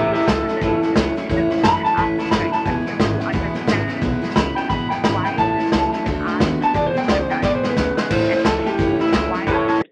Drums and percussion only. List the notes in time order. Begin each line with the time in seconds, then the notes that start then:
0.14 snare
0.21 snare
0.27 kick, snare, hi-hat pedal
0.48 snare
0.61 kick, snare
0.82 snare
0.96 kick, snare, hi-hat pedal
1.16 snare
1.30 kick, snare
1.50 snare
1.57 snare
1.64 kick, snare, hi-hat pedal
1.85 snare
1.98 kick, snare
2.19 snare
2.25 snare
2.31 kick, snare, hi-hat pedal
2.52 snare
2.66 kick, snare
2.86 snare
3.00 kick, snare, hi-hat pedal
3.20 snare
3.34 kick, snare
3.55 snare
3.68 kick, snare, hi-hat pedal
3.89 snare
4.02 kick, snare
4.23 snare
4.30 snare
4.36 kick, snare, hi-hat pedal
4.57 snare
4.70 kick, snare
4.91 snare
5.04 kick, snare, hi-hat pedal
5.25 snare
5.38 kick, snare
5.59 snare
5.66 snare
5.72 kick, snare, hi-hat pedal
5.93 snare
6.06 kick, snare
6.27 snare
6.40 kick, snare, hi-hat pedal
6.61 snare
6.74 kick, snare
6.96 snare
7.02 snare
7.08 kick, snare, hi-hat pedal
7.29 snare
7.42 kick, snare
7.63 snare
7.77 kick, snare, hi-hat pedal
7.97 snare
8.11 kick, snare, crash
8.32 snare
8.38 snare
8.45 kick, snare, hi-hat pedal
8.66 snare
8.79 kick, snare
9.00 snare
9.06 snare
9.13 kick, snare, hi-hat pedal
9.34 snare
9.46 kick, snare
9.68 snare
9.74 snare